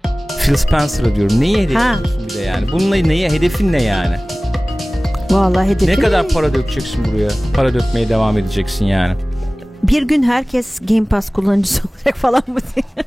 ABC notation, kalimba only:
X:1
M:4/4
L:1/16
Q:"Swing 16ths" 1/4=120
K:Fm
V:1 name="Kalimba"
f2 e4 z2 c2 B4 c2- | c12- c2 z2 | f2 e f f2 e2 f8 | e12 z2 f2- |
f16- | f16 |]